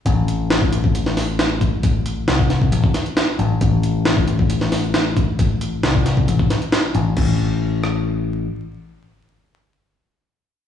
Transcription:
<<
  \new Staff \with { instrumentName = "Picked electric bass" } { \clef bass \time 4/4 \key a \minor \tempo 4 = 135 a,,1~ | a,,4 c,4 a,,8 r4 a,,8 | a,,1~ | a,,4 c,4 a,,8 r4 a,,8 |
a,,2. r4 | r1 | }
  \new DrumStaff \with { instrumentName = "Drums" } \drummode { \time 4/4 <hh bd>8 hh8 <hh sn>16 bd16 hh16 bd16 hh16 sn16 <hho sn>8 <hh sn>8 <hh bd>8 | <hh bd>8 hh8 <hh sn>16 bd16 <hh sn>16 bd16 hh16 bd16 <hh sn>16 hh16 <hh sn>8 hh8 | <hh bd>8 hh8 <hh sn>16 bd16 hh16 bd16 hh16 sn16 <hho sn>8 <hh sn>8 <hh bd>8 | <hh bd>8 hh8 <hh sn>16 bd16 <hh sn>16 bd16 hh16 bd16 <hh sn>16 hh16 <hh sn>8 hh8 |
<cymc bd>4 r8 ss8 r4 r4 | r4 r4 r4 r4 | }
>>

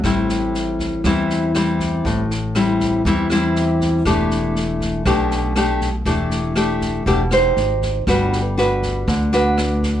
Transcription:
<<
  \new Staff \with { instrumentName = "Nylon-string guitar" } { \time 4/4 \key a \dorian \tempo 4 = 120 << { <g c' e'>2 <g c' e'>4 <g c' e'>4~ | <g c' e'>8 r8 <g c' e'>4 <g c' e'>8 <g c' e'>4. | <a d' g'>2 <a d' g'>4 <a d' g'>8 r8 | <a d' g'>4 <a d' g'>4 <a d' g'>8 <ees' g' c''>4. |
<d' fis' b'>8 r8 <d' fis' b'>4. <d' fis' b'>4. | } \\ { a,2 e2 | a,2 e2 | e2 b,2 | e2 b,4 r4 |
g2 d2 | } >> }
  \new Staff \with { instrumentName = "Upright bass" } { \clef bass \time 4/4 \key a \dorian a,,2 e,2 | a,,2 e,2 | e,,2 b,,2 | e,,2 e,,4 aes,,4 |
g,,2 d,2 | }
  \new DrumStaff \with { instrumentName = "Drums" } \drummode { \time 4/4 <bd ss sn>8 sn8 sn8 <bd sn>8 <bd ss sn>8 sn8 <ss sn>8 <bd sn>8 | <bd sn>8 sn8 <ss sn>8 <bd sn>8 <bd sn>8 <ss sn>8 sn8 <bd sn>8 | <bd ss sn>8 sn8 sn8 <bd sn>8 <bd ss sn>8 sn8 <ss sn>8 <bd sn>8 | <bd sn>8 sn8 <ss sn>8 <bd sn>8 <bd sn>8 <ss sn>8 sn8 <bd sn>8 |
<bd ss sn>8 sn8 sn8 <bd sn>8 <bd ss sn>8 sn8 <ss sn>8 <bd sn>8 | }
>>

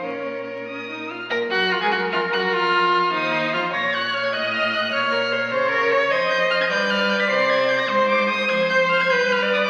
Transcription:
<<
  \new Staff \with { instrumentName = "Violin" } { \time 6/8 \key bes \minor \tempo 4. = 99 des''4. ees'''4 f'''8 | bes'''8 ges'''8 f'''16 aes'''16 ges'''8 f'''8 ges'''8 | f'''4. ees'''4 f'''8 | bes'''8 ges'''8 f'''16 aes'''16 ges'''8 f'''8 ges'''8 |
f'''4. r4. | \key f \dorian aes'''8 g'''8 f'''16 aes'''16 g'''8 f'''8 g'''16 b'''16 | c''''8 aes'''8 g'''16 bes'''16 c'''8 d'''8 ees'''8 | aes'''8 g'''8 f'''16 aes'''16 g'''8 f'''8 ees'''16 d'''16 | }
  \new Staff \with { instrumentName = "Viola" } { \time 6/8 \key bes \minor des'4. des'8 ees'8 f'8 | bes'2.~ | bes'4. c''4. | des''4. ees''4. |
des''8 bes'8 c''8 des''4. | \key f \dorian ees''4. d''4.~ | d''4. c''4. | c''4. b'4. | }
  \new Staff \with { instrumentName = "Violin" } { \time 6/8 \key bes \minor bes'2~ bes'8 r8 | bes'8 ges'8 f'16 aes'16 ges'8 f'8 ges'8 | f'4. ees'4 f'8 | des''4. ees''4. |
des''4. c''8 bes'8 des''8 | \key f \dorian c''4. b'4. | c''4. c''4. | c''4. b'8. d''8. | }
  \new Staff \with { instrumentName = "Cello" } { \clef bass \time 6/8 \key bes \minor bes,2~ bes,8 r8 | bes,8 ges,8 f,16 aes,16 ges,8 f,8 ges,8 | f,4. ees,4 f,8 | bes,4. a,4. |
bes,4. des4. | \key f \dorian f,4. g,4. | c4. aes,4. | f,4. g,4. | }
>>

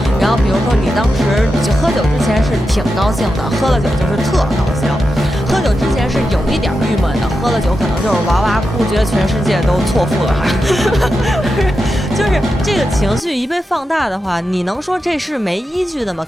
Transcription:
<<
  \new Staff \with { instrumentName = "Picked electric bass" } { \clef bass \time 4/4 \key b \minor \tempo 4 = 182 c,8 c,8 c,8 c,8 c,8 e,8 c,8 cis,8 | d,8 d,8 d,8 a,,8 d8 d,8 d,8 b,,8 | a,,8 a,,8 a,,8 a,,8 a,,8 a,,8 cis,8 d,8 | d,8 d,8 d,8 b,,8 d,8 d,8 d,8 d,8 |
c,8 c,8 c,8 c,8 c,8 c,8 a,,8 g,,8 | g,,8 g,,8 g,,8 e,,8 g,,8 g,,8 g,,8 g,,8 | a,,8 a,,8 a,,8 a,,8 a,,8 a,,8 a,,8 d,8 | d,8 d,8 d,8 b,,8 d,8 d,8 d,8 b,,8 |
c,8 c,8 c,8 c,8 c,8 c,8 fis,,8 g,,8 | g,,8 g,,8 g,,8 e,,8 g,,8 g,,8 g,,8 e,,8 | }
  \new DrumStaff \with { instrumentName = "Drums" } \drummode { \time 4/4 <cymc bd>8 sn8 <cymc bd>8 sn8 <cymc bd>8 sn8 <cymc bd>8 sn8 | <cymc bd>8 sn8 <cymc bd>8 sn8 <cymc bd>8 sn8 <bd sn>8 sn8 | <hho bd>8 sn8 <hho bd>8 sn16 bd16 <hho bd>8 sn8 <hho bd>8 sn16 bd16 | <hho bd>8 sn8 <hho bd>8 sn16 bd16 <hho bd>8 sn8 <hho bd>8 sn16 bd16 |
<hho bd>8 sn8 <hho bd>8 sn16 bd16 <hho bd>8 sn8 <hho bd>8 sn16 bd16 | <hho bd>8 sn8 <hho bd>8 sn16 bd16 <hho bd>8 sn8 <hho bd>8 sn16 bd16 | <cymc bd>8 sn8 <hho bd>8 sn16 bd16 <hho bd>8 sn8 <hho bd>8 sn16 bd16 | <hho bd>8 sn8 <hho bd>8 sn16 bd16 <hho bd>8 sn8 <hho bd>8 sn16 bd16 |
<hho bd>8 sn8 <hho bd>8 sn16 bd16 <hho bd>8 sn8 <hho bd>8 sn16 bd16 | <hho bd>8 sn8 <hho bd>8 sn16 bd16 <hho bd>8 sn8 <hho bd>8 sn8 | }
>>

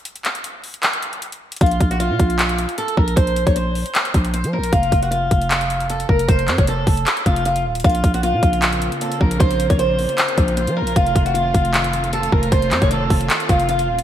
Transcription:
<<
  \new Staff \with { instrumentName = "Steel-string acoustic guitar" } { \time 4/4 \key bes \minor \tempo 4 = 154 r1 | f'8. ges'16 f'2 a'8 bes'8 | c''8. des''16 c''2 c''8 bes'8 | f'8. ges'16 f'2 a'8 bes'8 |
c''8. des''16 a'4. f'8 f'8 r8 | f'8. ges'16 f'2 a'8 bes'8 | c''8. des''16 c''2 c''8 bes'8 | f'8. ges'16 f'2 a'8 bes'8 |
c''8. des''16 a'4. f'8 f'8 r8 | }
  \new Staff \with { instrumentName = "String section" } { \time 4/4 \key bes \minor << { r1 | r1 | r1 | r1 |
r1 | f'1~ | f'1~ | f'1~ |
f'1 | } \\ { r1 | r1 | r1 | r1 |
r1 | <des bes c'>1~ | <des bes c'>1 | <ees a c'>1~ |
<ees a c'>1 | } >> }
  \new Staff \with { instrumentName = "808-style bass" } { \clef bass \time 4/4 \key bes \minor r1 | bes,,8 bes,,8. bes,16 bes,,4~ bes,,16 r8. bes,,8 | bes,,8. bes,,4 r8. bes,,8. f16. bes,,16. | f,,8 f,,4 f,,2 f,,8 |
f,,8 f,16 f,,8. f,,8 r8 f,,4 ees,,8 | bes,,8 bes,,8. bes,16 bes,,4~ bes,,16 r8. bes,,8 | bes,,8. bes,,4 r8. bes,,8. f16. bes,,16. | f,,8 f,,4 f,,2 f,,8 |
f,,8 f,16 f,,8. f,,8 r8 f,,4 ees,,8 | }
  \new DrumStaff \with { instrumentName = "Drums" } \drummode { \time 4/4 hh16 hh16 <hc hh>16 hh16 hh8 hho16 hh16 <hc hh>16 hh16 hh16 hh16 hh16 hh8 hh32 hh32 | <hh bd>32 hh32 hh16 <hh bd>16 hh16 hh8 <hh bd>16 hh16 <hc hh>16 hh16 hh16 hh16 hh16 hh16 bd16 hh16 | <hh bd>16 hh16 hh16 <hh bd>16 hh8 hho16 hh16 <hc hh>16 hh16 <hh bd>16 hh16 hh16 hh8 hh16 | <hh bd>16 hh16 <hh bd>16 hh16 hh8 <hh bd>16 hh16 <hc hh>16 hh16 hh16 hh16 hh16 hh16 bd16 hh16 |
<hh bd>16 hh16 <hc hh>16 <hh bd>16 hh8 <hho bd>16 hh16 <hc hh>16 hh16 <hh bd>16 hh16 hh16 hh8 hh32 hh32 | <hh bd>32 hh32 hh16 <hh bd>16 hh16 hh8 <hh bd>16 hh16 <hc hh>16 hh16 hh16 hh16 hh16 hh16 bd16 hh16 | <hh bd>16 hh16 hh16 <hh bd>16 hh8 hho16 hh16 <hc hh>16 hh16 <hh bd>16 hh16 hh16 hh8 hh16 | <hh bd>16 hh16 <hh bd>16 hh16 hh8 <hh bd>16 hh16 <hc hh>16 hh16 hh16 hh16 hh16 hh16 bd16 hh16 |
<hh bd>16 hh16 <hc hh>16 <hh bd>16 hh8 <hho bd>16 hh16 <hc hh>16 hh16 <hh bd>16 hh16 hh16 hh8 hh16 | }
>>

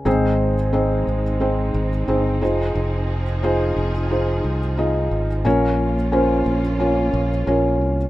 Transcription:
<<
  \new Staff \with { instrumentName = "Felt piano" } { \time 4/4 \key aes \major \tempo 4 = 89 <c' ees' aes' c''>8 r8 <c' ees' aes' c''>8 r8 <c' ees' aes' c''>8 r8 <c' ees' aes' c''>8 <ees' f' aes' c''>8~ | <ees' f' aes' c''>8 r8 <ees' f' aes' c''>8 r8 <ees' f' aes' c''>8 r8 <ees' f' aes' ees''>8 r8 | <des' f' bes' des''>8 r8 <des' f' bes' c''>8 r8 <des' f' bes' des''>8 r8 <des' f' bes' des''>8 r8 | }
  \new Staff \with { instrumentName = "Felt piano" } { \clef bass \time 4/4 \key aes \major aes,4. r2 r8 | r1 | bes,4. r2 r8 | }
  \new Staff \with { instrumentName = "String section" } { \time 4/4 \key aes \major << { <aes ees'>2.~ <aes ees'>8 <f aes'>8~ | <f aes'>1 | <bes f'>1 | } \\ { c'1~ | c'1 | des'1 | } >> }
  \new Staff \with { instrumentName = "Fingered electric bass" } { \clef bass \time 4/4 \key aes \major aes,,4. aes,,4 aes,,8 g,,8 f,,8 | f,,4. f,,4 c,4 aes,,8 | bes,,4. bes,,4 bes,,8 bes,,8 c,8 | }
>>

